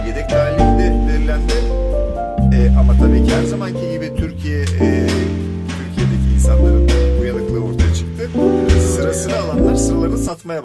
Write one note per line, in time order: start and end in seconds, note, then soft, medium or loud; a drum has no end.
0.00 0.26 F1 medium
0.00 0.58 C4 soft
0.00 0.57 D4 soft
0.00 0.57 F4 soft
0.00 0.58 A4 soft
0.00 0.32 E5 medium
0.00 0.59 F5 medium
0.28 0.56 F1 medium
0.28 0.60 D5 medium
0.28 snare soft
0.58 2.05 G1 medium
0.58 2.37 A#3 soft
0.58 2.38 D4 soft
0.58 2.38 F4 soft
0.58 2.38 A4 soft
0.58 3.86 G5 medium
0.58 brush sweep soft
0.58 snare soft
1.48 1.91 A#4 soft
1.48 snare soft
1.48 hi-hat pedal soft
1.70 2.09 C5 soft
1.93 2.20 D5 soft
2.09 muted upright bass stroke soft
2.16 2.47 F5 soft
2.38 3.24 C2 medium
2.38 brush sweep soft
2.98 4.17 A#3 soft
2.98 4.18 D4 soft
2.98 4.18 E4 soft
3.03 4.19 A4 soft
3.28 4.13 C3 medium
3.28 4.00 A#4 soft
3.28 snare soft
3.28 hi-hat pedal medium
3.75 4.37 C5 soft
4.17 5.93 F2 medium
4.17 brush sweep soft
4.80 7.78 A3 soft
4.80 6.58 D4 soft
4.80 7.78 E4 soft
4.80 7.78 G4 soft
5.08 snare soft
5.08 hi-hat pedal soft
5.68 snare soft
5.97 7.13 C2 medium
5.97 brush sweep soft
5.97 snare soft
6.44 7.07 C5 soft
6.59 7.77 D4 soft
6.59 7.79 F4 soft
6.88 7.60 B4 soft
6.88 snare soft
6.88 hi-hat pedal soft
7.18 7.46 G2 soft
7.34 7.97 A4 soft
7.48 7.76 B2 medium
7.78 8.64 E2 medium
7.78 brush sweep soft
7.78 snare soft
8.34 9.51 B3 medium
8.34 9.57 D4 medium
8.42 9.58 F#4 medium
8.46 9.60 G4 medium
8.68 9.54 E2 medium
8.68 9.25 B4 soft
8.68 snare soft
8.68 hi-hat pedal soft
8.98 9.45 C#5 soft
9.28 9.75 D5 soft
9.28 snare soft
9.53 10.28 B3 medium
9.53 10.28 C#4 soft
9.58 10.28 A1 medium
9.58 10.28 E4 soft
9.58 brush sweep soft
9.64 10.28 G4 medium